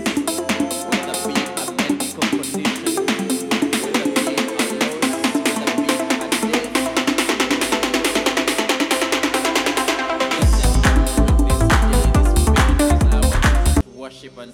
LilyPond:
<<
  \new Staff \with { instrumentName = "Synth arpeggio sound" } { \time 4/4 \key a \minor \tempo 4 = 139 c'16 r16 e'16 f'16 r16 a16 c'16 r16 e'16 f'16 r16 a16 c'16 r16 e'16 f'16 | r16 g16 c'16 r16 e'16 g'16 r16 g16 c'16 r16 e'16 g'16 r16 g16 c'16 r16 | c'16 e'16 r16 a16 b16 r16 c'16 e'16 c'16 e'16 r16 a16 b16 r16 c'16 e'16 | c'16 e'16 r16 a16 b16 r16 c'16 e'16 c'16 e'16 r16 a16 b16 r16 c'16 e'16 |
c'16 e'16 r16 a16 c'16 e'16 r16 a16 c'16 e'16 r16 a16 c'16 e'16 r16 a16 | c'16 e'16 c'16 e'16 c'16 e'16 c'16 e'16 c'16 e'16 c'16 e'16 c'16 e'16 c'16 e'16 | r16 a16 b16 r16 c'16 e'16 r16 a16 b16 r16 c'16 e'16 r16 a16 b16 r16 | d'16 f'16 r16 a16 c'16 r16 d'16 f'16 r16 a16 c'16 r16 d'16 f'16 r16 a16 | }
  \new Staff \with { instrumentName = "Analog synth bass" } { \clef bass \time 4/4 \key a \minor r1 | r1 | r1 | r1 |
r1 | r1 | r8 a,,16 a,,16 r16 a,,16 r16 a,,16 r8 a,,16 a,16 r8 a,,16 a,,16 | r8 d,16 d,16 r16 d,16 r16 d,16 r8 d,16 d,,16 r8 d,16 d,16 | }
  \new DrumStaff \with { instrumentName = "Drums" } \drummode { \time 4/4 <hh bd sn>16 <cgho hh>16 hho16 hh16 <hh bd sn>16 <cgho hh>16 hho16 hh16 <hh bd sn>16 hh16 <hho bd>16 hh16 <hh bd sn>16 hh16 hho16 hh16 | <hh bd sn>16 <cgho hh>16 <hho bd>16 hh16 <hh bd sn>16 <cgho hh>16 hho16 hh16 <hh bd sn>16 hh16 hho16 hh16 <hh bd sn>16 hh16 hho16 hh16 | <hh bd sn>16 <cgho hh>16 <hho sn>16 hh16 <hh bd sn>16 <cgho hh>16 <hho sn>16 hh16 <hh bd sn>16 hh16 <hho bd sn>16 hh16 <hh bd sn>16 hh16 <hho sn>16 hh16 | <hh bd sn>16 <cgho hh>16 <hho sn>16 hh16 <hh bd sn>16 <cgho hh>16 <hho sn>16 hh16 <hh bd sn>16 hh16 <hho sn>16 hh16 <hh bd sn>16 hh16 <hho sn>16 hh16 |
<hh bd sn>16 <cgho hh sn>16 <hho sn>16 <hh sn>16 <hh bd sn>16 <cgho hh sn>16 <hho sn>16 <hh sn>16 <hh bd sn>16 <hh sn>16 <hho bd sn>16 <hh sn>16 <hh bd sn>16 <hh sn>16 <hho sn>16 <hh sn>16 | <hh bd sn>16 <cgho hh sn>16 <hho bd sn>16 <hh sn>16 <hh bd sn>16 <cgho hh sn>16 <hho sn>16 <hh sn>16 <hh bd sn>16 <cgho hh sn>16 <hho sn>16 <hh sn>16 r8 sn16 sn16 | <cymc hh bd>16 hh16 hho16 hh16 <hc hh bd>16 <cgho hh>16 hho16 <cgho hh>16 <hh bd>16 <cgho hh>16 <hho bd>16 hh16 <hc hh bd>16 hh16 hho16 hh16 | <hh bd>16 hh16 hho16 hh16 <hc hh bd>16 <cgho hh>16 hho16 hh16 <hh bd>16 hh16 hho16 <hc hh>16 <hc hh bd>16 hh16 hho16 <cgho hh>16 | }
>>